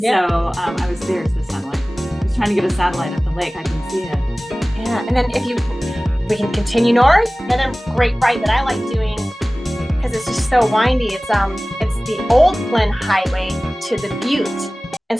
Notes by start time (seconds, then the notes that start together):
0.29 A#1 G#4 A#4 C#5 A#5, kick, tambourine
0.43 A#2, tambourine
0.54 open hi-hat, high conga, low conga
0.67 G#3 A#3 C#4 F4 G#4 A#4 C#5, muted fingered electric bass stroke, tambourine
0.78 G#1, kick, snare
0.91 G#3 A#3 C#4 F4, tambourine, high conga
1.01 G2 G#3 A#3 C#4 F4 G#4 A#4 C#5, open hi-hat
1.15 tambourine
1.25 A#1, kick, tambourine
1.39 tambourine, high conga
1.49 G2, muted clean electric guitar stroke, open hi-hat
1.63 muted clean electric guitar stroke, tambourine
1.73 G#4 A#4 C#5, kick, snare, tambourine, high conga
1.87 G3 C#4 D#4 F4, tambourine
1.97 D#2 F4 G4 C#5, open hi-hat
2.11 D#2, tambourine, high conga
2.22 kick, tambourine
2.35 A#1, tambourine
2.46 open hi-hat, high conga, low conga
2.58 G3 C#4 D#4 F4 G4 C#5, muted fingered electric bass stroke, tambourine, low conga
2.70 C#2, kick, snare
2.82 G3 C#4 D#4 F4, tambourine, high conga
2.93 C3 G3 C#4 D#4 F4 G4 C#5, snare, open hi-hat
3.07 tambourine
3.17 C#2, kick, tambourine
3.31 tambourine, high conga
3.41 muted clean electric guitar stroke, open hi-hat
3.55 muted clean electric guitar stroke, muted fingered electric bass stroke, tambourine
3.65 D#2 F4 G4 C#5, kick, snare, tambourine, high conga
3.79 G3 C#4 D#4 F4, tambourine
3.90 open hi-hat
4.04 tambourine, high conga
4.13 A#1 G#4 A#4 C#5, kick, tambourine
4.27 A#2, tambourine
4.38 open hi-hat, high conga, low conga
4.51 G#3 A#3 C#4 F4 G#4 A#4 D#5, muted fingered electric bass stroke, tambourine
4.62 G#1, kick, snare
4.75 G#3 A#3 C#4 F4, tambourine, high conga
4.85 G2 G#3 A#3 C#4 F4 G#4 A#4 C5, open hi-hat
5.00 tambourine
5.10 A#1, kick
5.23 tambourine, high conga
5.33 G2, muted clean electric guitar stroke, open hi-hat
5.46 muted clean electric guitar stroke, tambourine
5.57 G#4 A#4 C#5, kick, snare, tambourine, high conga
5.71 G3 C#4 D#4 F4, tambourine
5.81 D#2 F4 G4 C#5, open hi-hat
5.95 D#2, tambourine, high conga
6.06 D#2, kick
6.19 A#1, tambourine
6.29 open hi-hat, high conga, low conga
6.43 G3 C#4 D#4 F4 G4 A#4, muted fingered electric bass stroke, tambourine, low conga
6.54 C#2, kick, snare, tambourine
6.67 G3 C#4 D#4 F4, tambourine, high conga
6.77 C3 G3 C#4 D#4 F4 G4 C#5, snare, open hi-hat
6.92 tambourine
7.01 C#2, kick, tambourine
7.15 tambourine, high conga
7.25 G5, muted clean electric guitar stroke, open hi-hat
7.39 G3 C#4 D#4 F4, muted clean electric guitar stroke, muted fingered electric bass stroke, tambourine
7.49 A#1 F4 G4 C#5 F5, kick, snare, tambourine, high conga
7.62 G2 G3 C#4 D#4 F4, tambourine
7.74 D#5, muted fingered electric bass stroke, open hi-hat
7.87 D#2, tambourine, high conga
7.97 A#1 G#4 A#4 C#5 C#6, kick
8.11 A#2, tambourine
8.21 open hi-hat, high conga, low conga
8.34 G#3 A#3 C#4 F4 G#4 A#4 C#5, muted fingered electric bass stroke, tambourine
8.45 G#1, kick, snare, tambourine
8.59 G#3 A#3 C#4 F4, tambourine, high conga
8.69 G2 G#3 A#3 C#4 F4 G#4 A#4 C#5, open hi-hat
8.83 tambourine
8.93 A#1, kick, tambourine
9.07 tambourine, high conga
9.17 G2, muted clean electric guitar stroke, open hi-hat
9.31 muted clean electric guitar stroke, tambourine
9.41 G#4 A#4 C#5, kick, snare, tambourine, high conga
9.54 G3 C#4 D#4 F4, tambourine
9.65 D#2 F4 G4 C#5, open hi-hat
9.79 D#2, tambourine, high conga
9.90 D#2, kick, tambourine
10.03 A#1, tambourine
10.13 open hi-hat, high conga, low conga
10.27 G3 C#4 D#4 F4 G4 C#5, muted fingered electric bass stroke, tambourine, low conga
10.38 C#2, kick, snare
10.51 G3 C#4 D#4 F4, tambourine, high conga
10.61 C3 G3 C#4 D#4 F4 G4 D#5, snare, open hi-hat
10.75 tambourine
10.85 C#2, kick, tambourine
10.98 tambourine, high conga
11.09 muted clean electric guitar stroke, open hi-hat
11.23 muted clean electric guitar stroke, muted fingered electric bass stroke, tambourine
11.33 D#2 F4 G4 C#5, kick, snare, tambourine, high conga
11.46 G3 C#4 D#4 F4, tambourine
11.58 open hi-hat
11.71 tambourine, high conga
11.80 A#1 G#4 A#4 C#5, kick, tambourine
11.95 A#2, tambourine
12.05 open hi-hat, high conga, low conga
12.18 G#3 A#3 C#4 F4 G#4 A#4 C#5, muted fingered electric bass stroke, tambourine
12.29 G#1, kick, snare, tambourine
12.43 G#3 A#3 C#4 F4, tambourine, high conga
12.53 G2 G#3 A#3 C#4 F4 G#4 A#4 D#5, open hi-hat
12.67 tambourine
12.77 A#1, kick, tambourine
12.91 tambourine, high conga
13.01 G2, muted clean electric guitar stroke, open hi-hat
13.15 muted clean electric guitar stroke, tambourine
13.25 G#4 A#4 C#5, kick, snare, tambourine, high conga
13.39 G3 C#4 D#4 F4, tambourine
13.49 D#2 F4 G4 C#5, open hi-hat
13.63 D#2, tambourine, high conga
13.73 tambourine
13.87 tambourine
13.97 open hi-hat, high conga, low conga
14.11 G3 C#4 D#4 F4 G4 C#5, tambourine, low conga
14.22 snare, tambourine
14.34 G3 C#4 D#4 F4, tambourine, high conga
14.45 G3 C#4 D#4 F4 G4 C#5, snare, open hi-hat
14.59 tambourine
14.69 tambourine
14.84 tambourine, high conga
14.93 G5, muted clean electric guitar stroke, open hi-hat